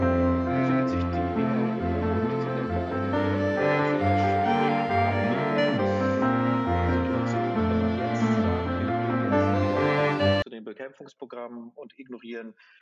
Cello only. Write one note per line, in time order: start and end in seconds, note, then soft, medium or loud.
0.03 0.43 F2 medium
0.47 0.88 C3 medium
0.92 1.32 F2 medium
1.36 1.76 C3 medium
1.81 2.26 F2 medium
2.25 2.69 C3 medium
2.69 2.89 F2 medium
2.91 3.13 G2 medium
3.13 3.53 G2 medium
3.57 3.98 D3 medium
4.01 4.42 G2 medium
4.47 4.86 D3 medium
4.91 5.37 G2 medium
5.35 5.81 D3 medium
5.80 6.26 G2 medium
6.24 6.64 A#2 medium
6.67 7.07 F2 medium
7.12 7.51 A#2 medium
7.56 7.96 F2 medium
8.00 8.46 A#2 medium
8.44 8.89 F2 medium
8.88 9.33 A#2 medium
9.32 9.72 G2 loud
9.77 10.16 D3 loud
10.21 10.42 G2 medium